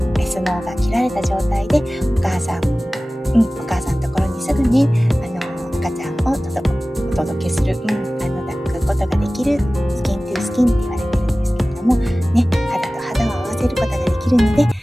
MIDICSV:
0, 0, Header, 1, 5, 480
1, 0, Start_track
1, 0, Key_signature, -3, "minor"
1, 0, Tempo, 618557
1, 1322, Time_signature, 4, 2, 24, 8
1, 11420, End_track
2, 0, Start_track
2, 0, Title_t, "Mandolin"
2, 0, Program_c, 0, 25
2, 9726, Note_on_c, 0, 70, 98
2, 10202, Note_off_c, 0, 70, 0
2, 10205, Note_on_c, 0, 74, 97
2, 10679, Note_off_c, 0, 74, 0
2, 10682, Note_on_c, 0, 72, 92
2, 11165, Note_on_c, 0, 68, 90
2, 11176, Note_off_c, 0, 72, 0
2, 11420, Note_off_c, 0, 68, 0
2, 11420, End_track
3, 0, Start_track
3, 0, Title_t, "Steel-string acoustic guitar"
3, 0, Program_c, 1, 25
3, 0, Note_on_c, 1, 44, 72
3, 0, Note_on_c, 1, 53, 62
3, 0, Note_on_c, 1, 56, 54
3, 0, Note_on_c, 1, 60, 62
3, 0, Note_on_c, 1, 65, 65
3, 126, Note_off_c, 1, 60, 0
3, 129, Note_on_c, 1, 60, 57
3, 356, Note_off_c, 1, 44, 0
3, 365, Note_on_c, 1, 44, 72
3, 605, Note_off_c, 1, 65, 0
3, 608, Note_on_c, 1, 65, 60
3, 841, Note_off_c, 1, 53, 0
3, 845, Note_on_c, 1, 53, 62
3, 1323, Note_on_c, 1, 48, 81
3, 1371, Note_off_c, 1, 44, 0
3, 1373, Note_off_c, 1, 56, 0
3, 1564, Note_on_c, 1, 58, 56
3, 1587, Note_off_c, 1, 60, 0
3, 1800, Note_off_c, 1, 53, 0
3, 1803, Note_on_c, 1, 51, 58
3, 1826, Note_off_c, 1, 65, 0
3, 2043, Note_on_c, 1, 60, 57
3, 2273, Note_off_c, 1, 48, 0
3, 2282, Note_on_c, 1, 48, 80
3, 2522, Note_on_c, 1, 65, 62
3, 2759, Note_off_c, 1, 51, 0
3, 2762, Note_on_c, 1, 51, 65
3, 3244, Note_on_c, 1, 41, 78
3, 3290, Note_off_c, 1, 48, 0
3, 3291, Note_off_c, 1, 58, 0
3, 3485, Note_on_c, 1, 56, 53
3, 3721, Note_off_c, 1, 51, 0
3, 3724, Note_on_c, 1, 51, 66
3, 3747, Note_off_c, 1, 65, 0
3, 3961, Note_off_c, 1, 60, 0
3, 3964, Note_on_c, 1, 60, 61
3, 4194, Note_off_c, 1, 41, 0
3, 4204, Note_on_c, 1, 41, 77
3, 4443, Note_on_c, 1, 65, 66
3, 4680, Note_off_c, 1, 51, 0
3, 4683, Note_on_c, 1, 51, 63
3, 5164, Note_on_c, 1, 48, 79
3, 5211, Note_off_c, 1, 41, 0
3, 5211, Note_off_c, 1, 56, 0
3, 5405, Note_on_c, 1, 58, 56
3, 5428, Note_off_c, 1, 60, 0
3, 5643, Note_off_c, 1, 51, 0
3, 5646, Note_on_c, 1, 51, 65
3, 5669, Note_off_c, 1, 65, 0
3, 5885, Note_on_c, 1, 60, 58
3, 6118, Note_off_c, 1, 48, 0
3, 6127, Note_on_c, 1, 48, 81
3, 6364, Note_on_c, 1, 65, 68
3, 6600, Note_off_c, 1, 51, 0
3, 6604, Note_on_c, 1, 51, 65
3, 7081, Note_on_c, 1, 44, 72
3, 7131, Note_off_c, 1, 58, 0
3, 7133, Note_off_c, 1, 48, 0
3, 7323, Note_on_c, 1, 56, 51
3, 7560, Note_off_c, 1, 51, 0
3, 7564, Note_on_c, 1, 53, 64
3, 7801, Note_off_c, 1, 60, 0
3, 7805, Note_on_c, 1, 60, 58
3, 8032, Note_off_c, 1, 44, 0
3, 8041, Note_on_c, 1, 44, 85
3, 8276, Note_off_c, 1, 65, 0
3, 8280, Note_on_c, 1, 65, 64
3, 8520, Note_off_c, 1, 53, 0
3, 8523, Note_on_c, 1, 53, 66
3, 9002, Note_on_c, 1, 48, 76
3, 9049, Note_off_c, 1, 44, 0
3, 9050, Note_off_c, 1, 56, 0
3, 9241, Note_on_c, 1, 58, 52
3, 9264, Note_off_c, 1, 60, 0
3, 9480, Note_off_c, 1, 53, 0
3, 9483, Note_on_c, 1, 51, 66
3, 9507, Note_off_c, 1, 65, 0
3, 9722, Note_on_c, 1, 60, 62
3, 9950, Note_off_c, 1, 48, 0
3, 9960, Note_on_c, 1, 48, 75
3, 10200, Note_on_c, 1, 65, 60
3, 10433, Note_off_c, 1, 51, 0
3, 10436, Note_on_c, 1, 51, 63
3, 10921, Note_on_c, 1, 41, 83
3, 10969, Note_off_c, 1, 48, 0
3, 10969, Note_off_c, 1, 58, 0
3, 11159, Note_on_c, 1, 56, 57
3, 11398, Note_off_c, 1, 51, 0
3, 11420, Note_off_c, 1, 41, 0
3, 11420, Note_off_c, 1, 56, 0
3, 11420, Note_off_c, 1, 60, 0
3, 11420, Note_off_c, 1, 65, 0
3, 11420, End_track
4, 0, Start_track
4, 0, Title_t, "Upright bass"
4, 0, Program_c, 2, 32
4, 0, Note_on_c, 2, 36, 99
4, 118, Note_off_c, 2, 36, 0
4, 118, Note_on_c, 2, 29, 90
4, 194, Note_off_c, 2, 29, 0
4, 600, Note_on_c, 2, 32, 72
4, 675, Note_off_c, 2, 32, 0
4, 1080, Note_on_c, 2, 32, 69
4, 1229, Note_off_c, 2, 32, 0
4, 1319, Note_on_c, 2, 36, 88
4, 1394, Note_off_c, 2, 36, 0
4, 1559, Note_on_c, 2, 31, 75
4, 1634, Note_off_c, 2, 31, 0
4, 1678, Note_on_c, 2, 41, 88
4, 2038, Note_on_c, 2, 34, 99
4, 2050, Note_off_c, 2, 41, 0
4, 2114, Note_off_c, 2, 34, 0
4, 2521, Note_on_c, 2, 36, 75
4, 2595, Note_off_c, 2, 36, 0
4, 3004, Note_on_c, 2, 36, 77
4, 3151, Note_off_c, 2, 36, 0
4, 3240, Note_on_c, 2, 41, 90
4, 3315, Note_off_c, 2, 41, 0
4, 3484, Note_on_c, 2, 36, 75
4, 3557, Note_off_c, 2, 36, 0
4, 3604, Note_on_c, 2, 46, 98
4, 3961, Note_on_c, 2, 39, 94
4, 3972, Note_off_c, 2, 46, 0
4, 4035, Note_off_c, 2, 39, 0
4, 4443, Note_on_c, 2, 41, 76
4, 4516, Note_off_c, 2, 41, 0
4, 4924, Note_on_c, 2, 41, 73
4, 5071, Note_off_c, 2, 41, 0
4, 5159, Note_on_c, 2, 36, 93
4, 5235, Note_off_c, 2, 36, 0
4, 5402, Note_on_c, 2, 31, 74
4, 5476, Note_off_c, 2, 31, 0
4, 5523, Note_on_c, 2, 41, 94
4, 5877, Note_on_c, 2, 34, 102
4, 5889, Note_off_c, 2, 41, 0
4, 5953, Note_off_c, 2, 34, 0
4, 6363, Note_on_c, 2, 36, 67
4, 6436, Note_off_c, 2, 36, 0
4, 6841, Note_on_c, 2, 36, 81
4, 6989, Note_off_c, 2, 36, 0
4, 7079, Note_on_c, 2, 32, 92
4, 7154, Note_off_c, 2, 32, 0
4, 7320, Note_on_c, 2, 39, 71
4, 7395, Note_off_c, 2, 39, 0
4, 7439, Note_on_c, 2, 36, 98
4, 7799, Note_off_c, 2, 36, 0
4, 7799, Note_on_c, 2, 29, 90
4, 7875, Note_off_c, 2, 29, 0
4, 8279, Note_on_c, 2, 32, 66
4, 8355, Note_off_c, 2, 32, 0
4, 8638, Note_on_c, 2, 32, 78
4, 8926, Note_off_c, 2, 32, 0
4, 8998, Note_on_c, 2, 36, 88
4, 9074, Note_off_c, 2, 36, 0
4, 9237, Note_on_c, 2, 31, 74
4, 9313, Note_off_c, 2, 31, 0
4, 9359, Note_on_c, 2, 41, 96
4, 9717, Note_on_c, 2, 34, 90
4, 9729, Note_off_c, 2, 41, 0
4, 9793, Note_off_c, 2, 34, 0
4, 10199, Note_on_c, 2, 36, 75
4, 10275, Note_off_c, 2, 36, 0
4, 10680, Note_on_c, 2, 36, 70
4, 10829, Note_off_c, 2, 36, 0
4, 10917, Note_on_c, 2, 41, 91
4, 10993, Note_off_c, 2, 41, 0
4, 11159, Note_on_c, 2, 36, 73
4, 11234, Note_off_c, 2, 36, 0
4, 11279, Note_on_c, 2, 46, 99
4, 11420, Note_off_c, 2, 46, 0
4, 11420, End_track
5, 0, Start_track
5, 0, Title_t, "Drums"
5, 3, Note_on_c, 9, 82, 36
5, 81, Note_off_c, 9, 82, 0
5, 120, Note_on_c, 9, 36, 103
5, 126, Note_on_c, 9, 82, 39
5, 165, Note_off_c, 9, 82, 0
5, 165, Note_on_c, 9, 82, 50
5, 198, Note_off_c, 9, 36, 0
5, 205, Note_off_c, 9, 82, 0
5, 205, Note_on_c, 9, 82, 63
5, 242, Note_off_c, 9, 82, 0
5, 242, Note_on_c, 9, 82, 41
5, 319, Note_off_c, 9, 82, 0
5, 360, Note_on_c, 9, 26, 72
5, 366, Note_on_c, 9, 82, 61
5, 438, Note_off_c, 9, 26, 0
5, 444, Note_off_c, 9, 82, 0
5, 480, Note_on_c, 9, 82, 40
5, 557, Note_off_c, 9, 82, 0
5, 600, Note_on_c, 9, 82, 79
5, 678, Note_off_c, 9, 82, 0
5, 729, Note_on_c, 9, 82, 48
5, 806, Note_off_c, 9, 82, 0
5, 844, Note_on_c, 9, 82, 52
5, 922, Note_off_c, 9, 82, 0
5, 960, Note_on_c, 9, 36, 95
5, 964, Note_on_c, 9, 82, 37
5, 1037, Note_off_c, 9, 36, 0
5, 1042, Note_off_c, 9, 82, 0
5, 1082, Note_on_c, 9, 82, 77
5, 1160, Note_off_c, 9, 82, 0
5, 1202, Note_on_c, 9, 82, 52
5, 1279, Note_off_c, 9, 82, 0
5, 1319, Note_on_c, 9, 82, 58
5, 1320, Note_on_c, 9, 36, 106
5, 1397, Note_off_c, 9, 36, 0
5, 1397, Note_off_c, 9, 82, 0
5, 1440, Note_on_c, 9, 82, 35
5, 1518, Note_off_c, 9, 82, 0
5, 1562, Note_on_c, 9, 82, 75
5, 1640, Note_off_c, 9, 82, 0
5, 1678, Note_on_c, 9, 82, 45
5, 1756, Note_off_c, 9, 82, 0
5, 1801, Note_on_c, 9, 82, 55
5, 1879, Note_off_c, 9, 82, 0
5, 1924, Note_on_c, 9, 82, 35
5, 2002, Note_off_c, 9, 82, 0
5, 2039, Note_on_c, 9, 36, 101
5, 2040, Note_on_c, 9, 82, 80
5, 2117, Note_off_c, 9, 36, 0
5, 2117, Note_off_c, 9, 82, 0
5, 2164, Note_on_c, 9, 82, 45
5, 2242, Note_off_c, 9, 82, 0
5, 2276, Note_on_c, 9, 26, 68
5, 2281, Note_on_c, 9, 82, 54
5, 2353, Note_off_c, 9, 26, 0
5, 2359, Note_off_c, 9, 82, 0
5, 2401, Note_on_c, 9, 82, 33
5, 2478, Note_off_c, 9, 82, 0
5, 2522, Note_on_c, 9, 82, 84
5, 2600, Note_off_c, 9, 82, 0
5, 2642, Note_on_c, 9, 82, 46
5, 2719, Note_off_c, 9, 82, 0
5, 2721, Note_on_c, 9, 82, 38
5, 2759, Note_off_c, 9, 82, 0
5, 2759, Note_on_c, 9, 82, 49
5, 2800, Note_off_c, 9, 82, 0
5, 2800, Note_on_c, 9, 82, 33
5, 2878, Note_off_c, 9, 82, 0
5, 2880, Note_on_c, 9, 36, 53
5, 2882, Note_on_c, 9, 82, 43
5, 2957, Note_off_c, 9, 36, 0
5, 2959, Note_off_c, 9, 82, 0
5, 3002, Note_on_c, 9, 82, 76
5, 3079, Note_off_c, 9, 82, 0
5, 3128, Note_on_c, 9, 82, 48
5, 3206, Note_off_c, 9, 82, 0
5, 3238, Note_on_c, 9, 82, 51
5, 3240, Note_on_c, 9, 36, 98
5, 3256, Note_off_c, 9, 82, 0
5, 3256, Note_on_c, 9, 82, 44
5, 3272, Note_off_c, 9, 82, 0
5, 3272, Note_on_c, 9, 82, 35
5, 3289, Note_off_c, 9, 82, 0
5, 3289, Note_on_c, 9, 82, 30
5, 3308, Note_off_c, 9, 82, 0
5, 3308, Note_on_c, 9, 82, 25
5, 3318, Note_off_c, 9, 36, 0
5, 3325, Note_off_c, 9, 82, 0
5, 3325, Note_on_c, 9, 82, 20
5, 3341, Note_off_c, 9, 82, 0
5, 3341, Note_on_c, 9, 82, 16
5, 3362, Note_off_c, 9, 82, 0
5, 3362, Note_on_c, 9, 82, 39
5, 3440, Note_off_c, 9, 82, 0
5, 3478, Note_on_c, 9, 82, 77
5, 3537, Note_off_c, 9, 82, 0
5, 3537, Note_on_c, 9, 82, 62
5, 3598, Note_off_c, 9, 82, 0
5, 3598, Note_on_c, 9, 82, 50
5, 3658, Note_off_c, 9, 82, 0
5, 3658, Note_on_c, 9, 82, 37
5, 3730, Note_off_c, 9, 82, 0
5, 3730, Note_on_c, 9, 82, 48
5, 3807, Note_off_c, 9, 82, 0
5, 3840, Note_on_c, 9, 82, 38
5, 3918, Note_off_c, 9, 82, 0
5, 3961, Note_on_c, 9, 36, 96
5, 3969, Note_on_c, 9, 82, 84
5, 4039, Note_off_c, 9, 36, 0
5, 4047, Note_off_c, 9, 82, 0
5, 4081, Note_on_c, 9, 82, 39
5, 4158, Note_off_c, 9, 82, 0
5, 4201, Note_on_c, 9, 26, 63
5, 4204, Note_on_c, 9, 82, 54
5, 4279, Note_off_c, 9, 26, 0
5, 4282, Note_off_c, 9, 82, 0
5, 4323, Note_on_c, 9, 82, 42
5, 4401, Note_off_c, 9, 82, 0
5, 4445, Note_on_c, 9, 82, 72
5, 4523, Note_off_c, 9, 82, 0
5, 4566, Note_on_c, 9, 82, 41
5, 4643, Note_off_c, 9, 82, 0
5, 4680, Note_on_c, 9, 82, 53
5, 4757, Note_off_c, 9, 82, 0
5, 4801, Note_on_c, 9, 36, 88
5, 4801, Note_on_c, 9, 82, 38
5, 4879, Note_off_c, 9, 36, 0
5, 4879, Note_off_c, 9, 82, 0
5, 4920, Note_on_c, 9, 82, 83
5, 4997, Note_off_c, 9, 82, 0
5, 5044, Note_on_c, 9, 82, 45
5, 5121, Note_off_c, 9, 82, 0
5, 5160, Note_on_c, 9, 36, 100
5, 5164, Note_on_c, 9, 82, 52
5, 5238, Note_off_c, 9, 36, 0
5, 5242, Note_off_c, 9, 82, 0
5, 5283, Note_on_c, 9, 82, 42
5, 5361, Note_off_c, 9, 82, 0
5, 5395, Note_on_c, 9, 82, 79
5, 5473, Note_off_c, 9, 82, 0
5, 5522, Note_on_c, 9, 82, 43
5, 5599, Note_off_c, 9, 82, 0
5, 5641, Note_on_c, 9, 82, 47
5, 5719, Note_off_c, 9, 82, 0
5, 5761, Note_on_c, 9, 82, 34
5, 5839, Note_off_c, 9, 82, 0
5, 5878, Note_on_c, 9, 82, 81
5, 5879, Note_on_c, 9, 36, 88
5, 5955, Note_off_c, 9, 82, 0
5, 5957, Note_off_c, 9, 36, 0
5, 6002, Note_on_c, 9, 82, 44
5, 6080, Note_off_c, 9, 82, 0
5, 6118, Note_on_c, 9, 82, 54
5, 6120, Note_on_c, 9, 26, 64
5, 6196, Note_off_c, 9, 82, 0
5, 6198, Note_off_c, 9, 26, 0
5, 6243, Note_on_c, 9, 82, 38
5, 6320, Note_off_c, 9, 82, 0
5, 6359, Note_on_c, 9, 82, 77
5, 6437, Note_off_c, 9, 82, 0
5, 6599, Note_on_c, 9, 82, 51
5, 6677, Note_off_c, 9, 82, 0
5, 6719, Note_on_c, 9, 36, 50
5, 6719, Note_on_c, 9, 82, 39
5, 6749, Note_off_c, 9, 82, 0
5, 6749, Note_on_c, 9, 82, 30
5, 6778, Note_off_c, 9, 82, 0
5, 6778, Note_on_c, 9, 82, 25
5, 6797, Note_off_c, 9, 36, 0
5, 6809, Note_off_c, 9, 82, 0
5, 6809, Note_on_c, 9, 82, 22
5, 6835, Note_off_c, 9, 82, 0
5, 6835, Note_on_c, 9, 82, 84
5, 6838, Note_off_c, 9, 82, 0
5, 6838, Note_on_c, 9, 82, 17
5, 6871, Note_off_c, 9, 82, 0
5, 6871, Note_on_c, 9, 82, 14
5, 6879, Note_off_c, 9, 82, 0
5, 6879, Note_on_c, 9, 82, 66
5, 6898, Note_off_c, 9, 82, 0
5, 6898, Note_on_c, 9, 82, 12
5, 6916, Note_off_c, 9, 82, 0
5, 6916, Note_on_c, 9, 82, 53
5, 6929, Note_off_c, 9, 82, 0
5, 6929, Note_on_c, 9, 82, 9
5, 6957, Note_off_c, 9, 82, 0
5, 6957, Note_on_c, 9, 82, 43
5, 7035, Note_off_c, 9, 82, 0
5, 7079, Note_on_c, 9, 36, 103
5, 7156, Note_off_c, 9, 36, 0
5, 7202, Note_on_c, 9, 82, 56
5, 7243, Note_off_c, 9, 82, 0
5, 7243, Note_on_c, 9, 82, 30
5, 7281, Note_off_c, 9, 82, 0
5, 7281, Note_on_c, 9, 82, 23
5, 7319, Note_off_c, 9, 82, 0
5, 7319, Note_on_c, 9, 82, 69
5, 7396, Note_off_c, 9, 82, 0
5, 7400, Note_on_c, 9, 82, 12
5, 7441, Note_off_c, 9, 82, 0
5, 7441, Note_on_c, 9, 82, 41
5, 7519, Note_off_c, 9, 82, 0
5, 7561, Note_on_c, 9, 82, 51
5, 7638, Note_off_c, 9, 82, 0
5, 7678, Note_on_c, 9, 82, 37
5, 7755, Note_off_c, 9, 82, 0
5, 7797, Note_on_c, 9, 82, 83
5, 7799, Note_on_c, 9, 36, 88
5, 7874, Note_off_c, 9, 82, 0
5, 7876, Note_off_c, 9, 36, 0
5, 7917, Note_on_c, 9, 82, 19
5, 7958, Note_off_c, 9, 82, 0
5, 7958, Note_on_c, 9, 82, 27
5, 7998, Note_off_c, 9, 82, 0
5, 7998, Note_on_c, 9, 82, 31
5, 8034, Note_off_c, 9, 82, 0
5, 8034, Note_on_c, 9, 82, 53
5, 8036, Note_on_c, 9, 26, 77
5, 8112, Note_off_c, 9, 82, 0
5, 8114, Note_off_c, 9, 26, 0
5, 8152, Note_on_c, 9, 82, 39
5, 8230, Note_off_c, 9, 82, 0
5, 8282, Note_on_c, 9, 82, 82
5, 8359, Note_off_c, 9, 82, 0
5, 8395, Note_on_c, 9, 82, 47
5, 8472, Note_off_c, 9, 82, 0
5, 8516, Note_on_c, 9, 82, 55
5, 8593, Note_off_c, 9, 82, 0
5, 8639, Note_on_c, 9, 36, 88
5, 8643, Note_on_c, 9, 82, 40
5, 8717, Note_off_c, 9, 36, 0
5, 8721, Note_off_c, 9, 82, 0
5, 8759, Note_on_c, 9, 36, 54
5, 8762, Note_on_c, 9, 82, 76
5, 8836, Note_off_c, 9, 36, 0
5, 8840, Note_off_c, 9, 82, 0
5, 8884, Note_on_c, 9, 82, 43
5, 8961, Note_off_c, 9, 82, 0
5, 8996, Note_on_c, 9, 82, 56
5, 8999, Note_on_c, 9, 36, 106
5, 9074, Note_off_c, 9, 82, 0
5, 9076, Note_off_c, 9, 36, 0
5, 9123, Note_on_c, 9, 82, 41
5, 9201, Note_off_c, 9, 82, 0
5, 9238, Note_on_c, 9, 82, 87
5, 9315, Note_off_c, 9, 82, 0
5, 9356, Note_on_c, 9, 82, 45
5, 9434, Note_off_c, 9, 82, 0
5, 9479, Note_on_c, 9, 82, 56
5, 9557, Note_off_c, 9, 82, 0
5, 9599, Note_on_c, 9, 82, 39
5, 9676, Note_off_c, 9, 82, 0
5, 9718, Note_on_c, 9, 36, 95
5, 9721, Note_on_c, 9, 82, 72
5, 9795, Note_off_c, 9, 36, 0
5, 9799, Note_off_c, 9, 82, 0
5, 9836, Note_on_c, 9, 82, 42
5, 9913, Note_off_c, 9, 82, 0
5, 9959, Note_on_c, 9, 26, 68
5, 9960, Note_on_c, 9, 82, 58
5, 10037, Note_off_c, 9, 26, 0
5, 10038, Note_off_c, 9, 82, 0
5, 10078, Note_on_c, 9, 82, 42
5, 10156, Note_off_c, 9, 82, 0
5, 10200, Note_on_c, 9, 82, 87
5, 10278, Note_off_c, 9, 82, 0
5, 10316, Note_on_c, 9, 82, 45
5, 10394, Note_off_c, 9, 82, 0
5, 10435, Note_on_c, 9, 82, 58
5, 10512, Note_off_c, 9, 82, 0
5, 10558, Note_on_c, 9, 36, 53
5, 10558, Note_on_c, 9, 82, 42
5, 10635, Note_off_c, 9, 36, 0
5, 10636, Note_off_c, 9, 82, 0
5, 10677, Note_on_c, 9, 82, 84
5, 10755, Note_off_c, 9, 82, 0
5, 10800, Note_on_c, 9, 82, 51
5, 10878, Note_off_c, 9, 82, 0
5, 10917, Note_on_c, 9, 36, 115
5, 10923, Note_on_c, 9, 82, 50
5, 10995, Note_off_c, 9, 36, 0
5, 11001, Note_off_c, 9, 82, 0
5, 11037, Note_on_c, 9, 82, 37
5, 11114, Note_off_c, 9, 82, 0
5, 11159, Note_on_c, 9, 82, 77
5, 11222, Note_off_c, 9, 82, 0
5, 11222, Note_on_c, 9, 82, 51
5, 11299, Note_off_c, 9, 82, 0
5, 11420, End_track
0, 0, End_of_file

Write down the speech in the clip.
S のが切られた状態で、お 母さん、うん、お母さんのところにすぐね、あの、赤ちゃんをお届けする、うん、あの、抱くことができるスキントゥースキンって言われてるんですけれども、ね、肌と肌を合わせることができるので、